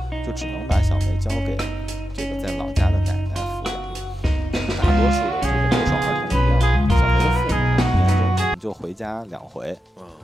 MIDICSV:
0, 0, Header, 1, 6, 480
1, 0, Start_track
1, 0, Tempo, 589391
1, 576, Time_signature, 7, 3, 24, 8
1, 6957, End_track
2, 0, Start_track
2, 0, Title_t, "Trumpet"
2, 0, Program_c, 0, 56
2, 3942, Note_on_c, 0, 65, 75
2, 4307, Note_on_c, 0, 66, 67
2, 4319, Note_off_c, 0, 65, 0
2, 4435, Note_on_c, 0, 68, 71
2, 4447, Note_off_c, 0, 66, 0
2, 4667, Note_off_c, 0, 68, 0
2, 4679, Note_on_c, 0, 68, 71
2, 5115, Note_off_c, 0, 68, 0
2, 5152, Note_on_c, 0, 71, 82
2, 5368, Note_off_c, 0, 71, 0
2, 5396, Note_on_c, 0, 68, 77
2, 5499, Note_off_c, 0, 68, 0
2, 5629, Note_on_c, 0, 70, 91
2, 5992, Note_on_c, 0, 71, 76
2, 6004, Note_off_c, 0, 70, 0
2, 6122, Note_on_c, 0, 68, 77
2, 6135, Note_off_c, 0, 71, 0
2, 6346, Note_on_c, 0, 66, 78
2, 6359, Note_off_c, 0, 68, 0
2, 6820, Note_off_c, 0, 66, 0
2, 6832, Note_on_c, 0, 68, 83
2, 6957, Note_off_c, 0, 68, 0
2, 6957, End_track
3, 0, Start_track
3, 0, Title_t, "Clean electric guitar"
3, 0, Program_c, 1, 27
3, 97, Note_on_c, 1, 63, 60
3, 287, Note_off_c, 1, 63, 0
3, 337, Note_on_c, 1, 63, 58
3, 527, Note_off_c, 1, 63, 0
3, 577, Note_on_c, 1, 63, 67
3, 957, Note_off_c, 1, 63, 0
3, 1061, Note_on_c, 1, 61, 57
3, 1250, Note_off_c, 1, 61, 0
3, 1294, Note_on_c, 1, 63, 59
3, 1676, Note_off_c, 1, 63, 0
3, 1776, Note_on_c, 1, 61, 61
3, 1967, Note_off_c, 1, 61, 0
3, 2012, Note_on_c, 1, 61, 58
3, 2205, Note_off_c, 1, 61, 0
3, 2255, Note_on_c, 1, 63, 71
3, 2637, Note_off_c, 1, 63, 0
3, 2734, Note_on_c, 1, 65, 56
3, 2926, Note_off_c, 1, 65, 0
3, 2970, Note_on_c, 1, 66, 57
3, 3354, Note_off_c, 1, 66, 0
3, 3452, Note_on_c, 1, 63, 62
3, 3645, Note_off_c, 1, 63, 0
3, 3692, Note_on_c, 1, 63, 54
3, 3885, Note_off_c, 1, 63, 0
3, 3928, Note_on_c, 1, 65, 79
3, 4312, Note_off_c, 1, 65, 0
3, 4412, Note_on_c, 1, 61, 65
3, 4604, Note_off_c, 1, 61, 0
3, 4652, Note_on_c, 1, 65, 71
3, 5034, Note_off_c, 1, 65, 0
3, 5134, Note_on_c, 1, 61, 73
3, 5325, Note_off_c, 1, 61, 0
3, 5379, Note_on_c, 1, 65, 69
3, 5568, Note_off_c, 1, 65, 0
3, 5617, Note_on_c, 1, 65, 85
3, 5997, Note_off_c, 1, 65, 0
3, 6098, Note_on_c, 1, 63, 71
3, 6287, Note_off_c, 1, 63, 0
3, 6344, Note_on_c, 1, 63, 69
3, 6720, Note_off_c, 1, 63, 0
3, 6823, Note_on_c, 1, 66, 75
3, 6957, Note_off_c, 1, 66, 0
3, 6957, End_track
4, 0, Start_track
4, 0, Title_t, "Hollow-body jazz guitar"
4, 0, Program_c, 2, 26
4, 3938, Note_on_c, 2, 53, 54
4, 3942, Note_on_c, 2, 59, 48
4, 3950, Note_on_c, 2, 63, 60
4, 4106, Note_off_c, 2, 53, 0
4, 4108, Note_off_c, 2, 59, 0
4, 4112, Note_off_c, 2, 63, 0
4, 4655, Note_on_c, 2, 53, 54
4, 4662, Note_on_c, 2, 59, 49
4, 4667, Note_on_c, 2, 63, 63
4, 5328, Note_off_c, 2, 53, 0
4, 5331, Note_off_c, 2, 59, 0
4, 5334, Note_off_c, 2, 63, 0
4, 5856, Note_on_c, 2, 54, 52
4, 5863, Note_on_c, 2, 59, 44
4, 5872, Note_on_c, 2, 63, 60
4, 6024, Note_off_c, 2, 54, 0
4, 6026, Note_off_c, 2, 59, 0
4, 6032, Note_off_c, 2, 63, 0
4, 6575, Note_on_c, 2, 54, 57
4, 6580, Note_on_c, 2, 59, 48
4, 6589, Note_on_c, 2, 63, 64
4, 6743, Note_off_c, 2, 54, 0
4, 6744, Note_off_c, 2, 59, 0
4, 6750, Note_off_c, 2, 63, 0
4, 6957, End_track
5, 0, Start_track
5, 0, Title_t, "Upright bass"
5, 0, Program_c, 3, 32
5, 0, Note_on_c, 3, 35, 57
5, 546, Note_off_c, 3, 35, 0
5, 581, Note_on_c, 3, 30, 57
5, 2229, Note_off_c, 3, 30, 0
5, 2255, Note_on_c, 3, 30, 59
5, 3904, Note_off_c, 3, 30, 0
5, 3937, Note_on_c, 3, 37, 89
5, 4131, Note_off_c, 3, 37, 0
5, 4417, Note_on_c, 3, 35, 76
5, 4610, Note_off_c, 3, 35, 0
5, 4780, Note_on_c, 3, 49, 76
5, 4972, Note_off_c, 3, 49, 0
5, 5143, Note_on_c, 3, 35, 90
5, 5500, Note_off_c, 3, 35, 0
5, 5500, Note_on_c, 3, 37, 83
5, 5595, Note_off_c, 3, 37, 0
5, 5619, Note_on_c, 3, 35, 80
5, 6003, Note_off_c, 3, 35, 0
5, 6103, Note_on_c, 3, 35, 85
5, 6389, Note_off_c, 3, 35, 0
5, 6466, Note_on_c, 3, 42, 77
5, 6847, Note_off_c, 3, 42, 0
5, 6957, End_track
6, 0, Start_track
6, 0, Title_t, "Drums"
6, 578, Note_on_c, 9, 36, 85
6, 583, Note_on_c, 9, 42, 63
6, 660, Note_off_c, 9, 36, 0
6, 665, Note_off_c, 9, 42, 0
6, 820, Note_on_c, 9, 42, 43
6, 901, Note_off_c, 9, 42, 0
6, 1055, Note_on_c, 9, 42, 43
6, 1136, Note_off_c, 9, 42, 0
6, 1297, Note_on_c, 9, 37, 78
6, 1297, Note_on_c, 9, 42, 62
6, 1378, Note_off_c, 9, 37, 0
6, 1378, Note_off_c, 9, 42, 0
6, 1534, Note_on_c, 9, 42, 46
6, 1615, Note_off_c, 9, 42, 0
6, 1779, Note_on_c, 9, 42, 57
6, 1860, Note_off_c, 9, 42, 0
6, 2017, Note_on_c, 9, 42, 44
6, 2099, Note_off_c, 9, 42, 0
6, 2250, Note_on_c, 9, 42, 63
6, 2256, Note_on_c, 9, 36, 90
6, 2332, Note_off_c, 9, 42, 0
6, 2337, Note_off_c, 9, 36, 0
6, 2492, Note_on_c, 9, 42, 44
6, 2574, Note_off_c, 9, 42, 0
6, 2737, Note_on_c, 9, 42, 44
6, 2818, Note_off_c, 9, 42, 0
6, 2980, Note_on_c, 9, 37, 83
6, 2980, Note_on_c, 9, 42, 59
6, 3061, Note_off_c, 9, 37, 0
6, 3061, Note_off_c, 9, 42, 0
6, 3219, Note_on_c, 9, 42, 46
6, 3300, Note_off_c, 9, 42, 0
6, 3455, Note_on_c, 9, 38, 40
6, 3457, Note_on_c, 9, 36, 78
6, 3536, Note_off_c, 9, 38, 0
6, 3539, Note_off_c, 9, 36, 0
6, 3695, Note_on_c, 9, 38, 54
6, 3776, Note_off_c, 9, 38, 0
6, 3818, Note_on_c, 9, 38, 56
6, 3899, Note_off_c, 9, 38, 0
6, 3938, Note_on_c, 9, 36, 108
6, 3942, Note_on_c, 9, 49, 92
6, 4020, Note_off_c, 9, 36, 0
6, 4023, Note_off_c, 9, 49, 0
6, 4180, Note_on_c, 9, 42, 52
6, 4261, Note_off_c, 9, 42, 0
6, 4418, Note_on_c, 9, 42, 54
6, 4500, Note_off_c, 9, 42, 0
6, 4657, Note_on_c, 9, 38, 95
6, 4657, Note_on_c, 9, 42, 69
6, 4739, Note_off_c, 9, 38, 0
6, 4739, Note_off_c, 9, 42, 0
6, 4901, Note_on_c, 9, 42, 51
6, 4982, Note_off_c, 9, 42, 0
6, 5133, Note_on_c, 9, 42, 65
6, 5214, Note_off_c, 9, 42, 0
6, 5380, Note_on_c, 9, 42, 50
6, 5462, Note_off_c, 9, 42, 0
6, 5619, Note_on_c, 9, 36, 109
6, 5620, Note_on_c, 9, 42, 72
6, 5700, Note_off_c, 9, 36, 0
6, 5701, Note_off_c, 9, 42, 0
6, 5864, Note_on_c, 9, 42, 51
6, 5946, Note_off_c, 9, 42, 0
6, 6102, Note_on_c, 9, 42, 55
6, 6183, Note_off_c, 9, 42, 0
6, 6339, Note_on_c, 9, 38, 97
6, 6339, Note_on_c, 9, 42, 71
6, 6421, Note_off_c, 9, 38, 0
6, 6421, Note_off_c, 9, 42, 0
6, 6584, Note_on_c, 9, 42, 56
6, 6665, Note_off_c, 9, 42, 0
6, 6820, Note_on_c, 9, 42, 74
6, 6902, Note_off_c, 9, 42, 0
6, 6957, End_track
0, 0, End_of_file